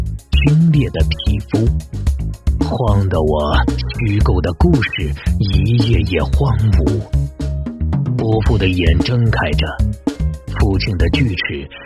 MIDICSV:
0, 0, Header, 1, 4, 480
1, 0, Start_track
1, 0, Tempo, 533333
1, 1861, Time_signature, 4, 2, 24, 8
1, 10220, End_track
2, 0, Start_track
2, 0, Title_t, "Fingered electric bass"
2, 0, Program_c, 0, 33
2, 0, Note_on_c, 0, 32, 99
2, 114, Note_off_c, 0, 32, 0
2, 303, Note_on_c, 0, 37, 92
2, 389, Note_off_c, 0, 37, 0
2, 665, Note_on_c, 0, 35, 87
2, 751, Note_off_c, 0, 35, 0
2, 903, Note_on_c, 0, 39, 91
2, 990, Note_off_c, 0, 39, 0
2, 1143, Note_on_c, 0, 44, 97
2, 1229, Note_off_c, 0, 44, 0
2, 1504, Note_on_c, 0, 39, 91
2, 1590, Note_off_c, 0, 39, 0
2, 1735, Note_on_c, 0, 31, 83
2, 1825, Note_off_c, 0, 31, 0
2, 1972, Note_on_c, 0, 32, 100
2, 2063, Note_off_c, 0, 32, 0
2, 2228, Note_on_c, 0, 32, 89
2, 2313, Note_off_c, 0, 32, 0
2, 2336, Note_on_c, 0, 39, 84
2, 2425, Note_off_c, 0, 39, 0
2, 2591, Note_on_c, 0, 44, 92
2, 2675, Note_off_c, 0, 44, 0
2, 2830, Note_on_c, 0, 32, 94
2, 3002, Note_off_c, 0, 32, 0
2, 3185, Note_on_c, 0, 35, 95
2, 3272, Note_off_c, 0, 35, 0
2, 3319, Note_on_c, 0, 35, 89
2, 3488, Note_off_c, 0, 35, 0
2, 3555, Note_on_c, 0, 32, 89
2, 3638, Note_off_c, 0, 32, 0
2, 3793, Note_on_c, 0, 37, 104
2, 3964, Note_off_c, 0, 37, 0
2, 4151, Note_on_c, 0, 39, 86
2, 4235, Note_off_c, 0, 39, 0
2, 4514, Note_on_c, 0, 37, 86
2, 4598, Note_off_c, 0, 37, 0
2, 4741, Note_on_c, 0, 41, 98
2, 4829, Note_off_c, 0, 41, 0
2, 4982, Note_on_c, 0, 49, 92
2, 5069, Note_off_c, 0, 49, 0
2, 5342, Note_on_c, 0, 44, 97
2, 5429, Note_off_c, 0, 44, 0
2, 5579, Note_on_c, 0, 36, 86
2, 5667, Note_off_c, 0, 36, 0
2, 5829, Note_on_c, 0, 37, 94
2, 5914, Note_off_c, 0, 37, 0
2, 6063, Note_on_c, 0, 37, 84
2, 6150, Note_off_c, 0, 37, 0
2, 6192, Note_on_c, 0, 44, 102
2, 6276, Note_off_c, 0, 44, 0
2, 6423, Note_on_c, 0, 49, 92
2, 6510, Note_off_c, 0, 49, 0
2, 6667, Note_on_c, 0, 37, 80
2, 6840, Note_off_c, 0, 37, 0
2, 7024, Note_on_c, 0, 39, 97
2, 7111, Note_off_c, 0, 39, 0
2, 7137, Note_on_c, 0, 49, 99
2, 7226, Note_off_c, 0, 49, 0
2, 7263, Note_on_c, 0, 47, 85
2, 7350, Note_off_c, 0, 47, 0
2, 7514, Note_on_c, 0, 31, 77
2, 7597, Note_off_c, 0, 31, 0
2, 7621, Note_on_c, 0, 32, 104
2, 7796, Note_off_c, 0, 32, 0
2, 7981, Note_on_c, 0, 37, 78
2, 8069, Note_off_c, 0, 37, 0
2, 8341, Note_on_c, 0, 35, 83
2, 8429, Note_off_c, 0, 35, 0
2, 8577, Note_on_c, 0, 39, 82
2, 8666, Note_off_c, 0, 39, 0
2, 8818, Note_on_c, 0, 44, 83
2, 8907, Note_off_c, 0, 44, 0
2, 9178, Note_on_c, 0, 39, 87
2, 9266, Note_off_c, 0, 39, 0
2, 9427, Note_on_c, 0, 31, 89
2, 9512, Note_off_c, 0, 31, 0
2, 9659, Note_on_c, 0, 32, 96
2, 9747, Note_off_c, 0, 32, 0
2, 9902, Note_on_c, 0, 32, 85
2, 9990, Note_off_c, 0, 32, 0
2, 10019, Note_on_c, 0, 39, 87
2, 10107, Note_off_c, 0, 39, 0
2, 10220, End_track
3, 0, Start_track
3, 0, Title_t, "Muted fingered electric bass strokes"
3, 551, Note_on_c, 9, 29, 40
3, 641, Note_off_c, 9, 29, 0
3, 1381, Note_on_c, 9, 29, 46
3, 1471, Note_off_c, 9, 29, 0
3, 4399, Note_on_c, 9, 29, 42
3, 4489, Note_off_c, 9, 29, 0
3, 5231, Note_on_c, 9, 29, 45
3, 5321, Note_off_c, 9, 29, 0
3, 8230, Note_on_c, 9, 29, 43
3, 8320, Note_off_c, 9, 29, 0
3, 9061, Note_on_c, 9, 29, 41
3, 9151, Note_off_c, 9, 29, 0
3, 10220, End_track
4, 0, Start_track
4, 0, Title_t, "Drums"
4, 55, Note_on_c, 9, 42, 41
4, 145, Note_off_c, 9, 42, 0
4, 169, Note_on_c, 9, 42, 67
4, 259, Note_off_c, 9, 42, 0
4, 296, Note_on_c, 9, 42, 54
4, 299, Note_on_c, 9, 36, 105
4, 386, Note_off_c, 9, 42, 0
4, 389, Note_off_c, 9, 36, 0
4, 420, Note_on_c, 9, 38, 108
4, 510, Note_off_c, 9, 38, 0
4, 541, Note_on_c, 9, 38, 37
4, 543, Note_on_c, 9, 42, 39
4, 631, Note_off_c, 9, 38, 0
4, 633, Note_off_c, 9, 42, 0
4, 664, Note_on_c, 9, 46, 57
4, 754, Note_off_c, 9, 46, 0
4, 786, Note_on_c, 9, 42, 36
4, 876, Note_off_c, 9, 42, 0
4, 901, Note_on_c, 9, 36, 97
4, 905, Note_on_c, 9, 42, 93
4, 991, Note_off_c, 9, 36, 0
4, 995, Note_off_c, 9, 42, 0
4, 1027, Note_on_c, 9, 42, 41
4, 1117, Note_off_c, 9, 42, 0
4, 1138, Note_on_c, 9, 42, 78
4, 1139, Note_on_c, 9, 36, 96
4, 1228, Note_off_c, 9, 42, 0
4, 1229, Note_off_c, 9, 36, 0
4, 1259, Note_on_c, 9, 42, 50
4, 1349, Note_off_c, 9, 42, 0
4, 1383, Note_on_c, 9, 38, 94
4, 1473, Note_off_c, 9, 38, 0
4, 1500, Note_on_c, 9, 36, 90
4, 1500, Note_on_c, 9, 42, 35
4, 1590, Note_off_c, 9, 36, 0
4, 1590, Note_off_c, 9, 42, 0
4, 1621, Note_on_c, 9, 42, 86
4, 1711, Note_off_c, 9, 42, 0
4, 1744, Note_on_c, 9, 42, 46
4, 1747, Note_on_c, 9, 38, 31
4, 1834, Note_off_c, 9, 42, 0
4, 1837, Note_off_c, 9, 38, 0
4, 1860, Note_on_c, 9, 42, 100
4, 1862, Note_on_c, 9, 36, 113
4, 1950, Note_off_c, 9, 42, 0
4, 1952, Note_off_c, 9, 36, 0
4, 1982, Note_on_c, 9, 42, 36
4, 2072, Note_off_c, 9, 42, 0
4, 2103, Note_on_c, 9, 42, 70
4, 2193, Note_off_c, 9, 42, 0
4, 2221, Note_on_c, 9, 42, 58
4, 2224, Note_on_c, 9, 36, 106
4, 2311, Note_off_c, 9, 42, 0
4, 2314, Note_off_c, 9, 36, 0
4, 2348, Note_on_c, 9, 38, 114
4, 2438, Note_off_c, 9, 38, 0
4, 2468, Note_on_c, 9, 42, 37
4, 2558, Note_off_c, 9, 42, 0
4, 2586, Note_on_c, 9, 46, 67
4, 2589, Note_on_c, 9, 36, 85
4, 2676, Note_off_c, 9, 46, 0
4, 2679, Note_off_c, 9, 36, 0
4, 2709, Note_on_c, 9, 42, 36
4, 2799, Note_off_c, 9, 42, 0
4, 2826, Note_on_c, 9, 42, 85
4, 2916, Note_off_c, 9, 42, 0
4, 2947, Note_on_c, 9, 42, 43
4, 3037, Note_off_c, 9, 42, 0
4, 3058, Note_on_c, 9, 42, 72
4, 3148, Note_off_c, 9, 42, 0
4, 3177, Note_on_c, 9, 42, 46
4, 3185, Note_on_c, 9, 36, 87
4, 3267, Note_off_c, 9, 42, 0
4, 3275, Note_off_c, 9, 36, 0
4, 3310, Note_on_c, 9, 38, 102
4, 3400, Note_off_c, 9, 38, 0
4, 3547, Note_on_c, 9, 42, 83
4, 3637, Note_off_c, 9, 42, 0
4, 3665, Note_on_c, 9, 42, 40
4, 3668, Note_on_c, 9, 38, 31
4, 3755, Note_off_c, 9, 42, 0
4, 3758, Note_off_c, 9, 38, 0
4, 3783, Note_on_c, 9, 42, 96
4, 3787, Note_on_c, 9, 36, 127
4, 3873, Note_off_c, 9, 42, 0
4, 3877, Note_off_c, 9, 36, 0
4, 4024, Note_on_c, 9, 42, 72
4, 4114, Note_off_c, 9, 42, 0
4, 4146, Note_on_c, 9, 42, 58
4, 4147, Note_on_c, 9, 36, 110
4, 4236, Note_off_c, 9, 42, 0
4, 4237, Note_off_c, 9, 36, 0
4, 4261, Note_on_c, 9, 38, 127
4, 4351, Note_off_c, 9, 38, 0
4, 4376, Note_on_c, 9, 38, 37
4, 4379, Note_on_c, 9, 42, 37
4, 4466, Note_off_c, 9, 38, 0
4, 4469, Note_off_c, 9, 42, 0
4, 4496, Note_on_c, 9, 46, 59
4, 4586, Note_off_c, 9, 46, 0
4, 4616, Note_on_c, 9, 42, 38
4, 4706, Note_off_c, 9, 42, 0
4, 4735, Note_on_c, 9, 42, 103
4, 4740, Note_on_c, 9, 36, 87
4, 4825, Note_off_c, 9, 42, 0
4, 4830, Note_off_c, 9, 36, 0
4, 4973, Note_on_c, 9, 42, 71
4, 4980, Note_on_c, 9, 36, 96
4, 5063, Note_off_c, 9, 42, 0
4, 5070, Note_off_c, 9, 36, 0
4, 5091, Note_on_c, 9, 42, 51
4, 5181, Note_off_c, 9, 42, 0
4, 5217, Note_on_c, 9, 38, 95
4, 5307, Note_off_c, 9, 38, 0
4, 5338, Note_on_c, 9, 36, 92
4, 5338, Note_on_c, 9, 42, 33
4, 5428, Note_off_c, 9, 36, 0
4, 5428, Note_off_c, 9, 42, 0
4, 5459, Note_on_c, 9, 42, 77
4, 5549, Note_off_c, 9, 42, 0
4, 5577, Note_on_c, 9, 42, 48
4, 5580, Note_on_c, 9, 38, 30
4, 5667, Note_off_c, 9, 42, 0
4, 5670, Note_off_c, 9, 38, 0
4, 5694, Note_on_c, 9, 42, 98
4, 5701, Note_on_c, 9, 36, 126
4, 5784, Note_off_c, 9, 42, 0
4, 5791, Note_off_c, 9, 36, 0
4, 5819, Note_on_c, 9, 42, 35
4, 5909, Note_off_c, 9, 42, 0
4, 5931, Note_on_c, 9, 42, 74
4, 6021, Note_off_c, 9, 42, 0
4, 6055, Note_on_c, 9, 42, 58
4, 6059, Note_on_c, 9, 36, 113
4, 6145, Note_off_c, 9, 42, 0
4, 6149, Note_off_c, 9, 36, 0
4, 6179, Note_on_c, 9, 38, 114
4, 6269, Note_off_c, 9, 38, 0
4, 6297, Note_on_c, 9, 38, 38
4, 6387, Note_off_c, 9, 38, 0
4, 6413, Note_on_c, 9, 46, 59
4, 6420, Note_on_c, 9, 36, 92
4, 6503, Note_off_c, 9, 46, 0
4, 6510, Note_off_c, 9, 36, 0
4, 6538, Note_on_c, 9, 42, 32
4, 6628, Note_off_c, 9, 42, 0
4, 6656, Note_on_c, 9, 38, 59
4, 6746, Note_off_c, 9, 38, 0
4, 6896, Note_on_c, 9, 48, 69
4, 6986, Note_off_c, 9, 48, 0
4, 7134, Note_on_c, 9, 47, 68
4, 7224, Note_off_c, 9, 47, 0
4, 7252, Note_on_c, 9, 45, 70
4, 7342, Note_off_c, 9, 45, 0
4, 7368, Note_on_c, 9, 43, 107
4, 7458, Note_off_c, 9, 43, 0
4, 7488, Note_on_c, 9, 43, 82
4, 7578, Note_off_c, 9, 43, 0
4, 7610, Note_on_c, 9, 49, 88
4, 7617, Note_on_c, 9, 36, 125
4, 7700, Note_off_c, 9, 49, 0
4, 7707, Note_off_c, 9, 36, 0
4, 7739, Note_on_c, 9, 42, 36
4, 7829, Note_off_c, 9, 42, 0
4, 7856, Note_on_c, 9, 42, 65
4, 7946, Note_off_c, 9, 42, 0
4, 7979, Note_on_c, 9, 36, 120
4, 7979, Note_on_c, 9, 42, 56
4, 8069, Note_off_c, 9, 36, 0
4, 8069, Note_off_c, 9, 42, 0
4, 8100, Note_on_c, 9, 38, 109
4, 8190, Note_off_c, 9, 38, 0
4, 8334, Note_on_c, 9, 46, 59
4, 8424, Note_off_c, 9, 46, 0
4, 8461, Note_on_c, 9, 42, 34
4, 8551, Note_off_c, 9, 42, 0
4, 8575, Note_on_c, 9, 42, 93
4, 8576, Note_on_c, 9, 36, 85
4, 8665, Note_off_c, 9, 42, 0
4, 8666, Note_off_c, 9, 36, 0
4, 8697, Note_on_c, 9, 42, 42
4, 8787, Note_off_c, 9, 42, 0
4, 8811, Note_on_c, 9, 42, 71
4, 8816, Note_on_c, 9, 36, 88
4, 8901, Note_off_c, 9, 42, 0
4, 8906, Note_off_c, 9, 36, 0
4, 8937, Note_on_c, 9, 42, 52
4, 9027, Note_off_c, 9, 42, 0
4, 9063, Note_on_c, 9, 38, 105
4, 9153, Note_off_c, 9, 38, 0
4, 9178, Note_on_c, 9, 36, 84
4, 9182, Note_on_c, 9, 42, 32
4, 9268, Note_off_c, 9, 36, 0
4, 9272, Note_off_c, 9, 42, 0
4, 9304, Note_on_c, 9, 42, 77
4, 9394, Note_off_c, 9, 42, 0
4, 9428, Note_on_c, 9, 42, 46
4, 9431, Note_on_c, 9, 38, 32
4, 9518, Note_off_c, 9, 42, 0
4, 9521, Note_off_c, 9, 38, 0
4, 9541, Note_on_c, 9, 36, 126
4, 9542, Note_on_c, 9, 42, 93
4, 9631, Note_off_c, 9, 36, 0
4, 9632, Note_off_c, 9, 42, 0
4, 9666, Note_on_c, 9, 42, 37
4, 9756, Note_off_c, 9, 42, 0
4, 9781, Note_on_c, 9, 42, 73
4, 9871, Note_off_c, 9, 42, 0
4, 9900, Note_on_c, 9, 36, 110
4, 9901, Note_on_c, 9, 42, 57
4, 9990, Note_off_c, 9, 36, 0
4, 9991, Note_off_c, 9, 42, 0
4, 10021, Note_on_c, 9, 38, 111
4, 10111, Note_off_c, 9, 38, 0
4, 10138, Note_on_c, 9, 38, 38
4, 10141, Note_on_c, 9, 42, 38
4, 10220, Note_off_c, 9, 38, 0
4, 10220, Note_off_c, 9, 42, 0
4, 10220, End_track
0, 0, End_of_file